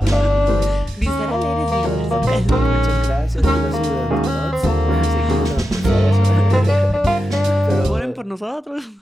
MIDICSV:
0, 0, Header, 1, 6, 480
1, 0, Start_track
1, 0, Tempo, 401606
1, 1226, Time_signature, 3, 2, 24, 8
1, 9568, End_track
2, 0, Start_track
2, 0, Title_t, "Grand piano"
2, 0, Program_c, 0, 0
2, 0, Note_on_c, 0, 52, 51
2, 0, Note_on_c, 0, 57, 46
2, 0, Note_on_c, 0, 62, 46
2, 0, Note_on_c, 0, 67, 48
2, 0, Note_on_c, 0, 72, 57
2, 514, Note_off_c, 0, 52, 0
2, 517, Note_off_c, 0, 57, 0
2, 519, Note_off_c, 0, 62, 0
2, 519, Note_off_c, 0, 67, 0
2, 521, Note_off_c, 0, 72, 0
2, 568, Note_on_c, 0, 52, 63
2, 579, Note_on_c, 0, 62, 63
2, 580, Note_on_c, 0, 57, 61
2, 586, Note_on_c, 0, 67, 60
2, 589, Note_on_c, 0, 72, 68
2, 726, Note_off_c, 0, 52, 0
2, 732, Note_off_c, 0, 57, 0
2, 732, Note_off_c, 0, 62, 0
2, 735, Note_off_c, 0, 67, 0
2, 736, Note_off_c, 0, 72, 0
2, 2199, Note_on_c, 0, 54, 54
2, 2200, Note_on_c, 0, 48, 51
2, 2204, Note_on_c, 0, 65, 52
2, 2205, Note_on_c, 0, 70, 54
2, 2211, Note_on_c, 0, 73, 66
2, 2917, Note_off_c, 0, 54, 0
2, 2918, Note_off_c, 0, 48, 0
2, 2920, Note_off_c, 0, 65, 0
2, 2921, Note_off_c, 0, 70, 0
2, 2924, Note_off_c, 0, 73, 0
2, 2970, Note_on_c, 0, 51, 65
2, 2976, Note_on_c, 0, 56, 63
2, 2979, Note_on_c, 0, 61, 61
2, 2985, Note_on_c, 0, 66, 62
2, 2994, Note_on_c, 0, 70, 75
2, 3590, Note_off_c, 0, 51, 0
2, 3593, Note_off_c, 0, 56, 0
2, 3594, Note_off_c, 0, 61, 0
2, 3597, Note_off_c, 0, 66, 0
2, 3602, Note_off_c, 0, 70, 0
2, 4102, Note_on_c, 0, 51, 62
2, 4109, Note_on_c, 0, 56, 58
2, 4111, Note_on_c, 0, 66, 56
2, 4113, Note_on_c, 0, 61, 58
2, 4122, Note_on_c, 0, 70, 71
2, 4829, Note_off_c, 0, 51, 0
2, 4833, Note_off_c, 0, 56, 0
2, 4834, Note_off_c, 0, 66, 0
2, 4835, Note_off_c, 0, 61, 0
2, 4839, Note_off_c, 0, 70, 0
2, 4904, Note_on_c, 0, 51, 73
2, 4905, Note_on_c, 0, 56, 67
2, 4911, Note_on_c, 0, 68, 76
2, 4913, Note_on_c, 0, 61, 69
2, 4914, Note_on_c, 0, 66, 65
2, 5054, Note_off_c, 0, 51, 0
2, 5054, Note_off_c, 0, 56, 0
2, 5058, Note_off_c, 0, 61, 0
2, 5058, Note_off_c, 0, 68, 0
2, 5059, Note_off_c, 0, 66, 0
2, 5531, Note_on_c, 0, 50, 60
2, 5535, Note_on_c, 0, 55, 54
2, 5539, Note_on_c, 0, 60, 53
2, 5550, Note_on_c, 0, 69, 65
2, 5551, Note_on_c, 0, 65, 56
2, 5815, Note_off_c, 0, 50, 0
2, 5817, Note_off_c, 0, 55, 0
2, 5819, Note_off_c, 0, 60, 0
2, 5824, Note_off_c, 0, 69, 0
2, 5825, Note_off_c, 0, 65, 0
2, 5828, Note_on_c, 0, 51, 61
2, 5834, Note_on_c, 0, 56, 55
2, 5841, Note_on_c, 0, 61, 53
2, 5845, Note_on_c, 0, 66, 52
2, 5854, Note_on_c, 0, 70, 61
2, 6259, Note_off_c, 0, 51, 0
2, 6262, Note_off_c, 0, 56, 0
2, 6266, Note_off_c, 0, 61, 0
2, 6268, Note_off_c, 0, 66, 0
2, 6272, Note_off_c, 0, 70, 0
2, 6315, Note_on_c, 0, 51, 66
2, 6322, Note_on_c, 0, 56, 58
2, 6333, Note_on_c, 0, 61, 59
2, 6333, Note_on_c, 0, 66, 61
2, 6341, Note_on_c, 0, 68, 71
2, 6480, Note_off_c, 0, 51, 0
2, 6483, Note_off_c, 0, 56, 0
2, 6489, Note_off_c, 0, 61, 0
2, 6489, Note_off_c, 0, 66, 0
2, 6493, Note_off_c, 0, 68, 0
2, 6976, Note_on_c, 0, 50, 57
2, 6978, Note_on_c, 0, 55, 52
2, 6984, Note_on_c, 0, 60, 54
2, 6985, Note_on_c, 0, 65, 49
2, 6988, Note_on_c, 0, 70, 66
2, 7707, Note_off_c, 0, 50, 0
2, 7708, Note_off_c, 0, 55, 0
2, 7711, Note_off_c, 0, 60, 0
2, 7712, Note_off_c, 0, 65, 0
2, 7713, Note_off_c, 0, 70, 0
2, 7767, Note_on_c, 0, 48, 58
2, 7773, Note_on_c, 0, 53, 51
2, 7776, Note_on_c, 0, 58, 51
2, 7786, Note_on_c, 0, 64, 56
2, 7788, Note_on_c, 0, 69, 62
2, 7927, Note_off_c, 0, 48, 0
2, 7930, Note_off_c, 0, 53, 0
2, 7931, Note_off_c, 0, 58, 0
2, 7936, Note_off_c, 0, 64, 0
2, 7937, Note_off_c, 0, 69, 0
2, 8422, Note_on_c, 0, 50, 48
2, 8424, Note_on_c, 0, 60, 43
2, 8426, Note_on_c, 0, 55, 48
2, 8430, Note_on_c, 0, 65, 46
2, 8435, Note_on_c, 0, 70, 50
2, 9151, Note_off_c, 0, 50, 0
2, 9152, Note_off_c, 0, 60, 0
2, 9153, Note_off_c, 0, 55, 0
2, 9155, Note_off_c, 0, 65, 0
2, 9157, Note_off_c, 0, 70, 0
2, 9200, Note_on_c, 0, 50, 65
2, 9207, Note_on_c, 0, 60, 54
2, 9208, Note_on_c, 0, 55, 55
2, 9214, Note_on_c, 0, 65, 54
2, 9222, Note_on_c, 0, 67, 67
2, 9363, Note_off_c, 0, 50, 0
2, 9367, Note_off_c, 0, 55, 0
2, 9367, Note_off_c, 0, 60, 0
2, 9370, Note_off_c, 0, 65, 0
2, 9375, Note_off_c, 0, 67, 0
2, 9568, End_track
3, 0, Start_track
3, 0, Title_t, "Tenor saxophone"
3, 0, Program_c, 1, 66
3, 145, Note_on_c, 1, 62, 91
3, 1031, Note_off_c, 1, 62, 0
3, 1263, Note_on_c, 1, 61, 78
3, 1562, Note_on_c, 1, 58, 85
3, 1580, Note_off_c, 1, 61, 0
3, 2027, Note_off_c, 1, 58, 0
3, 2048, Note_on_c, 1, 58, 78
3, 2224, Note_on_c, 1, 56, 76
3, 2242, Note_off_c, 1, 58, 0
3, 2512, Note_off_c, 1, 56, 0
3, 2519, Note_on_c, 1, 58, 78
3, 2667, Note_off_c, 1, 58, 0
3, 2712, Note_on_c, 1, 60, 78
3, 2839, Note_off_c, 1, 60, 0
3, 3013, Note_on_c, 1, 61, 98
3, 3905, Note_off_c, 1, 61, 0
3, 4148, Note_on_c, 1, 61, 88
3, 4414, Note_off_c, 1, 61, 0
3, 4458, Note_on_c, 1, 58, 89
3, 4884, Note_off_c, 1, 58, 0
3, 4932, Note_on_c, 1, 58, 80
3, 5106, Note_on_c, 1, 61, 82
3, 5123, Note_off_c, 1, 58, 0
3, 5393, Note_off_c, 1, 61, 0
3, 5407, Note_on_c, 1, 60, 77
3, 5575, Note_on_c, 1, 58, 92
3, 5593, Note_off_c, 1, 60, 0
3, 6828, Note_off_c, 1, 58, 0
3, 7018, Note_on_c, 1, 57, 84
3, 7308, Note_on_c, 1, 58, 95
3, 7326, Note_off_c, 1, 57, 0
3, 7781, Note_off_c, 1, 58, 0
3, 7807, Note_on_c, 1, 60, 78
3, 7878, Note_off_c, 1, 60, 0
3, 7980, Note_on_c, 1, 62, 93
3, 8250, Note_off_c, 1, 62, 0
3, 8284, Note_on_c, 1, 62, 80
3, 8431, Note_off_c, 1, 62, 0
3, 8445, Note_on_c, 1, 65, 91
3, 8580, Note_off_c, 1, 65, 0
3, 8758, Note_on_c, 1, 62, 91
3, 9355, Note_off_c, 1, 62, 0
3, 9568, End_track
4, 0, Start_track
4, 0, Title_t, "Upright bass"
4, 0, Program_c, 2, 32
4, 0, Note_on_c, 2, 31, 82
4, 999, Note_off_c, 2, 31, 0
4, 1209, Note_on_c, 2, 39, 75
4, 2609, Note_off_c, 2, 39, 0
4, 2650, Note_on_c, 2, 34, 79
4, 4050, Note_off_c, 2, 34, 0
4, 4087, Note_on_c, 2, 39, 76
4, 5489, Note_off_c, 2, 39, 0
4, 5538, Note_on_c, 2, 39, 82
4, 6615, Note_off_c, 2, 39, 0
4, 6650, Note_on_c, 2, 41, 53
4, 6806, Note_off_c, 2, 41, 0
4, 6813, Note_on_c, 2, 42, 63
4, 6968, Note_off_c, 2, 42, 0
4, 6979, Note_on_c, 2, 43, 77
4, 8203, Note_off_c, 2, 43, 0
4, 8234, Note_on_c, 2, 41, 67
4, 8402, Note_off_c, 2, 41, 0
4, 8409, Note_on_c, 2, 43, 73
4, 9331, Note_off_c, 2, 43, 0
4, 9373, Note_on_c, 2, 38, 68
4, 9568, Note_off_c, 2, 38, 0
4, 9568, End_track
5, 0, Start_track
5, 0, Title_t, "Muted upright bass strokes"
5, 1048, Note_on_c, 9, 29, 34
5, 1168, Note_off_c, 9, 29, 0
5, 9568, End_track
6, 0, Start_track
6, 0, Title_t, "Drums"
6, 77, Note_on_c, 9, 51, 62
6, 82, Note_on_c, 9, 38, 70
6, 197, Note_off_c, 9, 51, 0
6, 202, Note_off_c, 9, 38, 0
6, 559, Note_on_c, 9, 46, 34
6, 678, Note_off_c, 9, 46, 0
6, 740, Note_on_c, 9, 42, 50
6, 859, Note_off_c, 9, 42, 0
6, 1042, Note_on_c, 9, 46, 37
6, 1162, Note_off_c, 9, 46, 0
6, 1219, Note_on_c, 9, 46, 39
6, 1338, Note_off_c, 9, 46, 0
6, 1690, Note_on_c, 9, 42, 50
6, 1810, Note_off_c, 9, 42, 0
6, 2002, Note_on_c, 9, 46, 35
6, 2122, Note_off_c, 9, 46, 0
6, 2186, Note_on_c, 9, 46, 41
6, 2305, Note_off_c, 9, 46, 0
6, 2663, Note_on_c, 9, 46, 40
6, 2783, Note_off_c, 9, 46, 0
6, 2972, Note_on_c, 9, 51, 71
6, 2974, Note_on_c, 9, 36, 72
6, 3091, Note_off_c, 9, 51, 0
6, 3094, Note_off_c, 9, 36, 0
6, 3457, Note_on_c, 9, 46, 37
6, 3576, Note_off_c, 9, 46, 0
6, 3627, Note_on_c, 9, 42, 49
6, 3747, Note_off_c, 9, 42, 0
6, 4103, Note_on_c, 9, 46, 42
6, 4222, Note_off_c, 9, 46, 0
6, 4582, Note_on_c, 9, 42, 52
6, 4702, Note_off_c, 9, 42, 0
6, 5062, Note_on_c, 9, 46, 43
6, 5182, Note_off_c, 9, 46, 0
6, 5537, Note_on_c, 9, 46, 40
6, 5657, Note_off_c, 9, 46, 0
6, 6016, Note_on_c, 9, 42, 50
6, 6135, Note_off_c, 9, 42, 0
6, 6329, Note_on_c, 9, 46, 36
6, 6448, Note_off_c, 9, 46, 0
6, 6506, Note_on_c, 9, 38, 41
6, 6625, Note_off_c, 9, 38, 0
6, 6665, Note_on_c, 9, 38, 49
6, 6785, Note_off_c, 9, 38, 0
6, 6826, Note_on_c, 9, 38, 74
6, 6945, Note_off_c, 9, 38, 0
6, 6984, Note_on_c, 9, 36, 66
6, 6989, Note_on_c, 9, 49, 65
6, 7104, Note_off_c, 9, 36, 0
6, 7109, Note_off_c, 9, 49, 0
6, 7463, Note_on_c, 9, 42, 48
6, 7583, Note_off_c, 9, 42, 0
6, 7770, Note_on_c, 9, 46, 35
6, 7890, Note_off_c, 9, 46, 0
6, 7939, Note_on_c, 9, 46, 43
6, 8059, Note_off_c, 9, 46, 0
6, 8418, Note_on_c, 9, 46, 41
6, 8537, Note_off_c, 9, 46, 0
6, 8730, Note_on_c, 9, 38, 51
6, 8849, Note_off_c, 9, 38, 0
6, 8895, Note_on_c, 9, 42, 49
6, 9014, Note_off_c, 9, 42, 0
6, 9205, Note_on_c, 9, 46, 37
6, 9324, Note_off_c, 9, 46, 0
6, 9377, Note_on_c, 9, 42, 50
6, 9496, Note_off_c, 9, 42, 0
6, 9568, End_track
0, 0, End_of_file